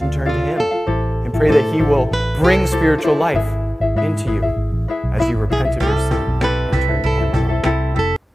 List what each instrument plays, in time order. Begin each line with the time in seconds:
Already playing: fingered electric bass D2, ukulele F4 A4 D5 F5
0.25 ukulele F4 A4 D5 F5, nylon-string guitar F4
0.56 ukulele F4 A4 D5 F5
0.60 nylon-string guitar A4
0.71 ukulele F4 A4 F5
0.86 fingered electric bass A1, ukulele E4 G4 A4 C5
1.33 fingered electric bass A1, ukulele E4 G4 A4
1.48 fingered electric bass A2, ukulele E4 G4 A4 C5, nylon-string guitar A4
1.79 fingered electric bass A1, ukulele E4 G4 A4 C5
1.95 ukulele E4 G4 A4
2.11 fingered electric bass A1, nylon-string guitar B4
2.41 fingered electric bass C2, ukulele E4 G4 A4 C5, nylon-string guitar A4
2.72 ukulele E4 G4 A4 C5
2.99 nylon-string guitar F4
3.03 ukulele E4 G4 A4 C5, nylon-string guitar E4
3.19 ukulele E4 G4 A4
3.34 fingered electric bass G#1, ukulele E4 G#4 B4 E5
3.80 fingered electric bass G#1, ukulele E4 G#4 E5
3.96 fingered electric bass G#2, ukulele E4 G#4 B4 E5
4.26 fingered electric bass G#1, ukulele E4 G#4 B4 E5
4.42 ukulele E4 G#4 E5
4.56 fingered electric bass G#1
4.72 fingered electric bass A1
4.88 ukulele E4 G#4 B4 E5
5.04 fingered electric bass B1
5.19 ukulele E4 G#4 B4 E5, nylon-string guitar E4
5.34 fingered electric bass G#1
5.49 fingered electric bass B1, ukulele E4 G#4 B4 E5, nylon-string guitar G#4
5.65 ukulele E4 G#4 E5
5.80 fingered electric bass C2, mandolin G3, ukulele C4 E4 G4 A4, nylon-string guitar A4, cajon bass
5.95 ukulele C4 E4 A4
6.10 ukulele C4 E4 G4 A4, mandolin A4, cajon bass
6.27 fingered electric bass B1
6.41 ukulele C4 E4 G4 A4, mandolin E4, nylon-string guitar B4, cajon slap
6.72 fingered electric bass C2, ukulele C4 E4 G4 A4, mandolin E5, cajon bass
6.88 ukulele C4 E4 A4
7.03 fingered electric bass C2, mandolin E4, nylon-string guitar A4, cajon slap
7.18 ukulele C4 E4 A4
7.33 fingered electric bass B1, ukulele C4 E4 G4 A4, mandolin A4, cajon bass
7.49 ukulele C4 E4 A4
7.64 fingered electric bass C2, ukulele C4 E4 G4 A4, mandolin E4, cajon slap
7.81 cajon slap
7.94 fingered electric bass F1, ukulele C4 E4 G4 A4, mandolin E5
7.99 nylon-string guitar A4
8.11 cajon slap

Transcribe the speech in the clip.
and turn to Him and pray that He will bring spiritual life into you as you repent of your sin and turn to Him alone.